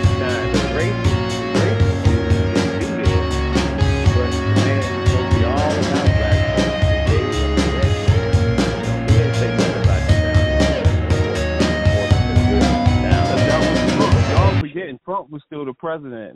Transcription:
Already playing: C#4 A#4
0.03 F#1 F#3 A#3 C#4 F4 F#4, kick, closed hi-hat
0.29 A#3 C#4 F4, closed hi-hat
0.42 B1
0.54 F#3 A#3 C#4 F4, snare, closed hi-hat
0.79 A#1 A#3 C#4 F4, closed hi-hat
1.04 F#3 A#3 C#4 F4 F#4 A#4, kick, closed hi-hat
1.30 A#3 C#4 F4, closed hi-hat
1.55 G#1 F#3 A#3 C#4 F4 G#4 A#4, snare, closed hi-hat
1.68 A#4
1.80 F#1 A#3 C#4 F4, kick, open hi-hat
2.04 D#2 D#3 A#3 C#4 F#4 A#4, kick, closed hi-hat
2.30 A#3 C#4 D#4 F#4, kick, closed hi-hat
2.43 F#2
2.55 D#3 A#3 C#4 F#4, snare, closed hi-hat
2.80 F2 A#3 C#4 D#4 F#4, closed hi-hat
3.04 D#2 D#3 A#3 F#4 A#4, kick, closed hi-hat
3.08 C#4 F#4
3.31 C#2 A#3 C#4 D#4 F#4, closed hi-hat
3.53 D#3 A#3 C#4 F#4 A#4, snare, closed hi-hat
3.78 C#2 C#4 F#4 G#4, kick, open hi-hat
3.83 A#3
4.04 D#2 D#3 A#3 C#4 F#4, kick, closed hi-hat
4.30 A#3 C#4 D#4 F#4, closed hi-hat
4.44 G#2
4.56 D#3 A#3 C#4 F#4, snare, closed hi-hat
4.80 F#2 A#3 C#4 D#4 F#4, closed hi-hat
5.06 F2 D#3 A#3 C#4 F#4 A#4, kick, closed hi-hat
5.31 D#2 A#3 C#4 D#4 F#4, kick, closed hi-hat
5.55 F#2 D#3 A#3 C#4 F#4 A#4, snare
5.69 snare
5.81 F#2 A#3 C#4 F#4, snare
5.94 snare
6.06 C#2 C#3 F3 G#3 D#4 F4 D#5, kick, crash
6.32 G#3 D#4 F4, kick, closed hi-hat
6.45 B1
6.56 C#3 F3 G#3 D#4 F4 G#4, snare, closed hi-hat
6.81 C#2 G#3 D#4 F4, kick, closed hi-hat
7.06 F3 G#3 D#4 F4 G#4, kick, closed hi-hat
7.32 C#2 G#3 D#4 F4, closed hi-hat
7.57 C#3 F3 G#3 D#4 F4, snare, closed hi-hat
7.83 G#3 D#4 F4, kick, open hi-hat
7.96 F4
8.07 A#1 A#2 F3 A#3 C#4 F4 A#4, kick, closed hi-hat
8.33 A#3 C#4 F4, kick, closed hi-hat
8.47 B1
8.58 A#2 F3 A#3 C#4 F4 G#4, snare, closed hi-hat
8.71 A#4
8.83 A#1 A#3 C#4 F4, closed hi-hat
9.08 A#2 F3 A#3 C#4 A#4, kick, closed hi-hat
9.12 F4
9.33 A#1 A#3 C#4 F4, closed hi-hat
9.59 A#2 F3 A#3 C#4 F4, snare, closed hi-hat
9.84 C#2 A#3 C#4 F4, kick, open hi-hat
10.09 D#2 D#3 F#3 A#3 D#4 D#5, kick, closed hi-hat
10.34 F#3 A#3 D#4 F#4, kick, closed hi-hat
10.47 C#2
10.59 D#3 F#3 A#3 D#4 A#4, snare, closed hi-hat
10.84 D#2 F#3 A#3 D#4 F#4, kick, closed hi-hat
11.09 D#3 F#3 A#3 D#4 A#4, kick, closed hi-hat
11.34 D#2 F#3 A#3 D#4 F#4 C#5, closed hi-hat
11.59 D#3 F#3 A#3 D#4 D#5, snare, closed hi-hat
11.83 F#3 A#3 D#4 F#4, kick, open hi-hat
12.09 B1 B2 F#3 B3 D#4 F#5, kick, closed hi-hat
12.35 F#3 B3 D#4, kick, closed hi-hat
12.49 C#2
12.55 F#5
12.61 B2 F#3 B3 D#4 B4 F5, snare, closed hi-hat
12.86 B1 F#3 B3 D#4 F#5, kick, closed hi-hat
13.11 B2 F#3 B3 D#4 F5, kick, snare
13.24 snare
13.36 B1 F#3 B3 D#4 D#5, snare
13.48 snare
13.60 B2 F#3 B3 D#4, snare
13.74 snare
13.86 F1 F#3 B3 D#4, snare
13.99 snare
14.10 F#1 F#2 C#3 F3 F#3 A#3 C#4, kick, crash
14.36 F3 A#3 C#4 D#4, kick, ride
14.49 G#1 F4

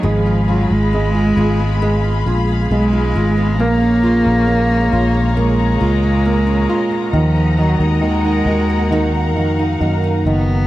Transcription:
Already playing: G#2 B3 D#4 G#4
0.03 G#1 F3 G#3 F5 B5
0.26 F4
0.48 F#3 F4 G#4
0.70 G#1 G#3 F4
0.93 G#3 B3
1.15 F4
1.37 G#1 F4 G#4
1.60 B3
1.82 G#3
2.04 F4
2.26 A#1 F4 G#4
2.49 F4
2.71 B1 G#3 B3
2.93 F4
3.16 G#1 F4 G#4
3.37 B3
3.60 A#1 A#2 A#3 C#5 A#5
3.81 C#4
4.03 F4
4.25 A#1 C#4
4.47 G#3 A#3
4.70 C#4
4.92 A#1 F4
5.14 G#3
5.36 A#2 G#3 A#3
5.59 C#4
5.81 C#2 F4
6.03 C#4
6.25 G#3 A#3
6.47 C#4
6.69 F4
6.91 G#3
7.13 D#2 D#3 F3 A#4 D#5 F#5
7.36 D#4
7.58 D#3 F#3 F#4
7.80 D#2 G#3 D#4
8.01 D#3 A#3
8.25 D#4
8.46 D#2 D#3 F#4
8.70 A#3
8.91 D#3 F5
9.14 D#4
9.35 F2 D#3 F#4
9.59 D#4
9.80 F#2 D#3 A#3
10.04 D#4
10.26 F#1 D#3 B3 F#4

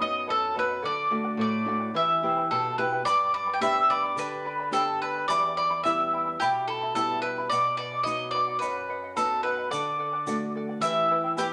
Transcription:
Already playing: F#2
0.00 F#3 B3 D#4 B4 D#5 F#5 D#6
0.13 D#5 F#5
0.27 F#2 A4 B4 D#5 F#5 A5
0.54 F#3 B3 D#4 B4 D#5 F#5 B5
0.59 B4
0.69 D#5 F#5
0.82 D3 A4 D5 F#5 D6
1.10 A3 D4 F#4 A4 D5 F#5
1.24 D5 F#5
1.37 A2 A4 D5 F#5 D6
1.65 A3 D4 F#4 A4 D5 F#5
1.80 D5 F#5
1.94 E3 E4 G4 B4 E5 G5 E6
2.22 B3 E4 G4 B4 E5 G5
2.37 E4 B4 G5
2.51 B2 E4 G4 A4 B4 E5 G5 A5
2.78 B3 E4 G4 B4 E5 G5 B5
2.92 E4 B4 G5
3.05 G2 G4 B4 D5 G5 B5 D6, shaker
3.33 B4 D5 G5 B5 D6
3.47 B4 D5 B5
3.54 G5
3.60 B3 D4 G4 B4 D5 E5 G5 B5 E6, shaker
3.90 B4 D5 G5 B5 D6
4.03 B4 D5 B5
4.16 D3 G4 B4 D5 G5 B5, shaker
4.45 B4 D5 G5 B5
4.60 B4 D5 B5
4.71 B3 D4 G4 A4 B4 D5 G5 A5 B5, shaker
5.01 B4 D5 G5 B5
5.15 B4 D5 B5
5.28 E2 E4 G4 D5 E5 G5 B5 D6, shaker
5.56 E4 D5 E5 G5 B5 D6
5.70 E4 E5 B5
5.84 G3 B3 E4 G4 E5 G5 B5 E6, shaker
6.13 E4 E5 G5 B5
6.26 E4 E5 B5
6.40 B2 E4 G4 E5 G5 B5, shaker
6.68 E4 A4 E5 G5 A5 B5
6.82 E4 E5 B5
6.95 G3 B3 E4 G4 A4 E5 G5 A5 B5, shaker
7.22 E4 B4 E5 G5 B5
7.38 E4 E5 B5
7.50 B2 B4 D5 D#5 F#5 D6, shaker
7.77 B4 D5 D#5 F#5 D6
7.91 D#5 F#5
8.03 F#3 B3 D#4 B4 D#5 F#5 D#6, shaker
8.31 B4 D5 D#5 D6
8.36 F#5
8.48 D#5 F#5
8.59 F#2 B4 D#5 F#5 B5, shaker
8.89 B4 D#5 F#5
9.04 D#5 F#5
9.16 F#3 B3 D#4 A4 B4 D#5 F#5 A5, shaker
9.43 B4 D#5 F#5 B5
9.57 D#5 F#5
9.70 D3 A4 D5 F#5 D6, shaker
9.98 A4 D5 F#5
10.13 D5 F#5
10.26 A3 D4 F#4 A4 D5 F#5, shaker
10.55 A4 D5 F#5
10.69 D5 F#5
10.81 E3 E4 G4 B4 E5 G5 E6, shaker
11.10 E4 B4 E5 G5
11.24 E4 B4 G5
11.37 B3 E4 G4 B4 E5 G5, shaker

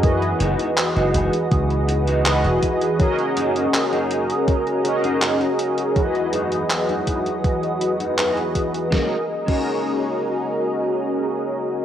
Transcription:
Already playing: F#2 G#4 F#5 D#6
0.02 E3 F#4 G#4 B4 D#5, kick, closed hi-hat
0.22 closed hi-hat
0.40 F#1 G#3 D#4 F#4, closed hi-hat
0.59 closed hi-hat
0.77 clap, closed hi-hat
0.96 F#1 G#3 D#4 F#4, closed hi-hat
1.14 F#1, kick, closed hi-hat
1.33 closed hi-hat
1.51 C#2, kick, closed hi-hat
1.70 muted clean electric guitar stroke, closed hi-hat
1.88 muted clean electric guitar stroke, closed hi-hat
2.07 G#3 D#4 F#4, closed hi-hat
2.25 E3 F#4 G#4 B4 D#5, clap, closed hi-hat
2.44 E1, closed hi-hat
2.63 kick, closed hi-hat
2.81 muted clean electric guitar stroke, closed hi-hat
2.98 C#4 F#4 G#4 A#4 D#5 A#5, kick, closed hi-hat
3.19 closed hi-hat
3.36 F#2 A#3 D#4 G#4, closed hi-hat
3.56 closed hi-hat
3.74 clap, closed hi-hat
3.92 F#2 A#3 D#4 G#4, closed hi-hat
4.11 closed hi-hat
4.30 closed hi-hat
4.48 kick, closed hi-hat
4.66 muted clean electric guitar stroke, closed hi-hat
4.83 C#4 F#4 G#4 A#4 D#5, muted clean electric guitar stroke, closed hi-hat
5.03 F#2 A#3 D#4 G#4, closed hi-hat
5.22 clap, closed hi-hat
5.41 closed hi-hat
5.59 closed hi-hat
5.78 muted clean electric guitar stroke, closed hi-hat
5.95 E3 F#3 F#4 G#4 B4 D#5 F#5 D#6, kick, closed hi-hat
6.15 closed hi-hat
6.33 F#2 G#3 D#4 F#4, closed hi-hat
6.52 closed hi-hat
6.70 clap, closed hi-hat
6.89 F#2 G#3 D#4 F#4, closed hi-hat
7.07 kick, closed hi-hat
7.26 closed hi-hat
7.44 kick, closed hi-hat
7.63 muted clean electric guitar stroke, closed hi-hat
7.81 muted clean electric guitar stroke, closed hi-hat
8.00 F#2 G#3 D#4 F#4, closed hi-hat
8.17 E3 F#4 G#4 B4 D#5, clap, closed hi-hat
8.37 closed hi-hat
8.55 kick, closed hi-hat
8.74 muted clean electric guitar stroke, closed hi-hat
8.90 G#3 A#3 C#4 D#4 F#4 G#4 A#4 D#5 G#5 A#5, kick, snare
8.94 F#4 D#5
9.46 G#3 A#3 C#4 D#4 F#4 G#4 A#4, kick, crash
9.50 F#4 D#5

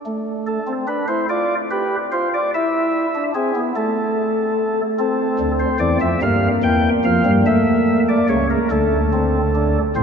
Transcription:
0.06 A3
0.47 A4
0.67 C4
0.87 D4 B4
1.08 E4 C5
1.29 F4 D5
1.71 G4 B4
2.12 F4 C5
2.34 D5
2.54 E4 E5
3.15 D4
3.35 C4 G#4
3.55 B3
3.76 A3 A4
4.99 C4 A4
5.39 D2 D3
5.60 C5
5.79 E2 E3 D5
6.01 F2 F3 E5
6.22 G2 G3 A#3 F5
6.63 E2 E3 G5
7.04 F2 F3 F5
7.25 G2 G3
7.46 A3 E5
8.09 D5
8.29 C#2 C#3 C#5
8.50 A#4
8.71 D2 D3 A3 A4
9.13 C4
9.55 D4
9.96 A1 A2 C4 C5

